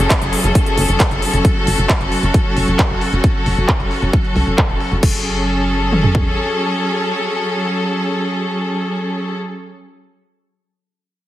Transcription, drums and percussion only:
0, 0, Header, 1, 2, 480
1, 0, Start_track
1, 0, Key_signature, 3, "minor"
1, 0, Tempo, 447761
1, 1551, Time_signature, 4, 2, 24, 8
1, 12088, End_track
2, 0, Start_track
2, 0, Title_t, "Drums"
2, 111, Note_on_c, 9, 36, 116
2, 111, Note_on_c, 9, 39, 112
2, 111, Note_on_c, 9, 42, 72
2, 218, Note_off_c, 9, 36, 0
2, 219, Note_off_c, 9, 39, 0
2, 219, Note_off_c, 9, 42, 0
2, 231, Note_on_c, 9, 42, 38
2, 339, Note_off_c, 9, 42, 0
2, 352, Note_on_c, 9, 46, 90
2, 459, Note_off_c, 9, 46, 0
2, 471, Note_on_c, 9, 42, 51
2, 579, Note_off_c, 9, 42, 0
2, 591, Note_on_c, 9, 36, 119
2, 591, Note_on_c, 9, 42, 73
2, 699, Note_off_c, 9, 36, 0
2, 699, Note_off_c, 9, 42, 0
2, 711, Note_on_c, 9, 42, 34
2, 819, Note_off_c, 9, 42, 0
2, 831, Note_on_c, 9, 46, 100
2, 939, Note_off_c, 9, 46, 0
2, 951, Note_on_c, 9, 42, 49
2, 1058, Note_off_c, 9, 42, 0
2, 1071, Note_on_c, 9, 36, 121
2, 1071, Note_on_c, 9, 39, 117
2, 1071, Note_on_c, 9, 42, 75
2, 1178, Note_off_c, 9, 36, 0
2, 1179, Note_off_c, 9, 39, 0
2, 1179, Note_off_c, 9, 42, 0
2, 1192, Note_on_c, 9, 42, 33
2, 1299, Note_off_c, 9, 42, 0
2, 1311, Note_on_c, 9, 46, 90
2, 1419, Note_off_c, 9, 46, 0
2, 1432, Note_on_c, 9, 42, 50
2, 1539, Note_off_c, 9, 42, 0
2, 1551, Note_on_c, 9, 36, 114
2, 1552, Note_on_c, 9, 42, 74
2, 1658, Note_off_c, 9, 36, 0
2, 1659, Note_off_c, 9, 42, 0
2, 1791, Note_on_c, 9, 46, 108
2, 1899, Note_off_c, 9, 46, 0
2, 1911, Note_on_c, 9, 42, 47
2, 2019, Note_off_c, 9, 42, 0
2, 2031, Note_on_c, 9, 36, 125
2, 2031, Note_on_c, 9, 39, 113
2, 2031, Note_on_c, 9, 42, 69
2, 2139, Note_off_c, 9, 36, 0
2, 2139, Note_off_c, 9, 39, 0
2, 2139, Note_off_c, 9, 42, 0
2, 2151, Note_on_c, 9, 42, 35
2, 2258, Note_off_c, 9, 42, 0
2, 2271, Note_on_c, 9, 46, 88
2, 2378, Note_off_c, 9, 46, 0
2, 2392, Note_on_c, 9, 42, 48
2, 2499, Note_off_c, 9, 42, 0
2, 2511, Note_on_c, 9, 36, 119
2, 2511, Note_on_c, 9, 42, 70
2, 2618, Note_off_c, 9, 42, 0
2, 2619, Note_off_c, 9, 36, 0
2, 2751, Note_on_c, 9, 46, 96
2, 2858, Note_off_c, 9, 46, 0
2, 2871, Note_on_c, 9, 42, 46
2, 2979, Note_off_c, 9, 42, 0
2, 2991, Note_on_c, 9, 36, 116
2, 2991, Note_on_c, 9, 39, 115
2, 2991, Note_on_c, 9, 42, 74
2, 3099, Note_off_c, 9, 36, 0
2, 3099, Note_off_c, 9, 39, 0
2, 3099, Note_off_c, 9, 42, 0
2, 3231, Note_on_c, 9, 46, 88
2, 3339, Note_off_c, 9, 46, 0
2, 3352, Note_on_c, 9, 42, 48
2, 3459, Note_off_c, 9, 42, 0
2, 3471, Note_on_c, 9, 36, 113
2, 3471, Note_on_c, 9, 42, 72
2, 3579, Note_off_c, 9, 36, 0
2, 3579, Note_off_c, 9, 42, 0
2, 3711, Note_on_c, 9, 46, 106
2, 3818, Note_off_c, 9, 46, 0
2, 3831, Note_on_c, 9, 42, 44
2, 3938, Note_off_c, 9, 42, 0
2, 3951, Note_on_c, 9, 36, 116
2, 3951, Note_on_c, 9, 39, 107
2, 3951, Note_on_c, 9, 42, 70
2, 4058, Note_off_c, 9, 39, 0
2, 4058, Note_off_c, 9, 42, 0
2, 4059, Note_off_c, 9, 36, 0
2, 4071, Note_on_c, 9, 42, 32
2, 4178, Note_off_c, 9, 42, 0
2, 4191, Note_on_c, 9, 46, 81
2, 4299, Note_off_c, 9, 46, 0
2, 4311, Note_on_c, 9, 42, 47
2, 4419, Note_off_c, 9, 42, 0
2, 4431, Note_on_c, 9, 36, 110
2, 4431, Note_on_c, 9, 42, 68
2, 4539, Note_off_c, 9, 36, 0
2, 4539, Note_off_c, 9, 42, 0
2, 4551, Note_on_c, 9, 42, 32
2, 4658, Note_off_c, 9, 42, 0
2, 4671, Note_on_c, 9, 46, 97
2, 4778, Note_off_c, 9, 46, 0
2, 4791, Note_on_c, 9, 42, 44
2, 4898, Note_off_c, 9, 42, 0
2, 4911, Note_on_c, 9, 36, 117
2, 4911, Note_on_c, 9, 39, 107
2, 5018, Note_off_c, 9, 36, 0
2, 5018, Note_off_c, 9, 39, 0
2, 5031, Note_on_c, 9, 42, 31
2, 5138, Note_off_c, 9, 42, 0
2, 5151, Note_on_c, 9, 46, 84
2, 5258, Note_off_c, 9, 46, 0
2, 5271, Note_on_c, 9, 42, 46
2, 5378, Note_off_c, 9, 42, 0
2, 5391, Note_on_c, 9, 36, 103
2, 5391, Note_on_c, 9, 49, 77
2, 5498, Note_off_c, 9, 36, 0
2, 5498, Note_off_c, 9, 49, 0
2, 6351, Note_on_c, 9, 47, 55
2, 6458, Note_off_c, 9, 47, 0
2, 6471, Note_on_c, 9, 43, 71
2, 6578, Note_off_c, 9, 43, 0
2, 6591, Note_on_c, 9, 36, 82
2, 6698, Note_off_c, 9, 36, 0
2, 12088, End_track
0, 0, End_of_file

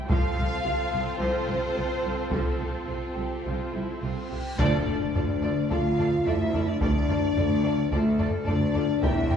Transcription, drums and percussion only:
0, 0, Header, 1, 2, 480
1, 0, Start_track
1, 0, Key_signature, -1, "minor"
1, 0, Tempo, 557621
1, 86, Time_signature, 4, 2, 24, 8
1, 8063, End_track
2, 0, Start_track
2, 0, Title_t, "Taiko and cinematic ensemble drums"
2, 82, Note_on_c, 9, 41, 84
2, 168, Note_off_c, 9, 41, 0
2, 1986, Note_on_c, 9, 41, 75
2, 2072, Note_off_c, 9, 41, 0
2, 3948, Note_on_c, 9, 41, 83
2, 4034, Note_off_c, 9, 41, 0
2, 4191, Note_on_c, 9, 43, 48
2, 4277, Note_off_c, 9, 43, 0
2, 4437, Note_on_c, 9, 43, 58
2, 4523, Note_off_c, 9, 43, 0
2, 4916, Note_on_c, 9, 41, 75
2, 5002, Note_off_c, 9, 41, 0
2, 5156, Note_on_c, 9, 43, 45
2, 5242, Note_off_c, 9, 43, 0
2, 5386, Note_on_c, 9, 43, 52
2, 5472, Note_off_c, 9, 43, 0
2, 5629, Note_on_c, 9, 43, 49
2, 5715, Note_off_c, 9, 43, 0
2, 5864, Note_on_c, 9, 41, 85
2, 5950, Note_off_c, 9, 41, 0
2, 6102, Note_on_c, 9, 43, 47
2, 6188, Note_off_c, 9, 43, 0
2, 6342, Note_on_c, 9, 43, 53
2, 6428, Note_off_c, 9, 43, 0
2, 6820, Note_on_c, 9, 41, 73
2, 6906, Note_off_c, 9, 41, 0
2, 7056, Note_on_c, 9, 43, 43
2, 7142, Note_off_c, 9, 43, 0
2, 7297, Note_on_c, 9, 43, 52
2, 7383, Note_off_c, 9, 43, 0
2, 7533, Note_on_c, 9, 43, 46
2, 7619, Note_off_c, 9, 43, 0
2, 7773, Note_on_c, 9, 41, 85
2, 7859, Note_off_c, 9, 41, 0
2, 8010, Note_on_c, 9, 43, 47
2, 8063, Note_off_c, 9, 43, 0
2, 8063, End_track
0, 0, End_of_file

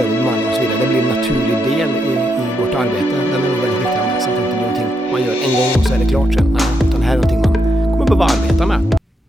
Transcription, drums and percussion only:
0, 0, Header, 1, 2, 480
1, 0, Start_track
1, 0, Tempo, 422535
1, 772, Time_signature, 4, 2, 24, 8
1, 10196, End_track
2, 0, Start_track
2, 0, Title_t, "Drums"
2, 6532, Note_on_c, 9, 36, 120
2, 6646, Note_off_c, 9, 36, 0
2, 6653, Note_on_c, 9, 37, 93
2, 6767, Note_off_c, 9, 37, 0
2, 7252, Note_on_c, 9, 36, 91
2, 7365, Note_off_c, 9, 36, 0
2, 7491, Note_on_c, 9, 38, 105
2, 7495, Note_on_c, 9, 39, 85
2, 7605, Note_off_c, 9, 38, 0
2, 7609, Note_off_c, 9, 39, 0
2, 7733, Note_on_c, 9, 36, 95
2, 7846, Note_off_c, 9, 36, 0
2, 8213, Note_on_c, 9, 36, 90
2, 8326, Note_off_c, 9, 36, 0
2, 8453, Note_on_c, 9, 36, 115
2, 8566, Note_off_c, 9, 36, 0
2, 8573, Note_on_c, 9, 37, 95
2, 8687, Note_off_c, 9, 37, 0
2, 9172, Note_on_c, 9, 36, 91
2, 9285, Note_off_c, 9, 36, 0
2, 9411, Note_on_c, 9, 38, 104
2, 9415, Note_on_c, 9, 39, 83
2, 9525, Note_off_c, 9, 38, 0
2, 9529, Note_off_c, 9, 39, 0
2, 9653, Note_on_c, 9, 36, 97
2, 9766, Note_off_c, 9, 36, 0
2, 10133, Note_on_c, 9, 36, 90
2, 10196, Note_off_c, 9, 36, 0
2, 10196, End_track
0, 0, End_of_file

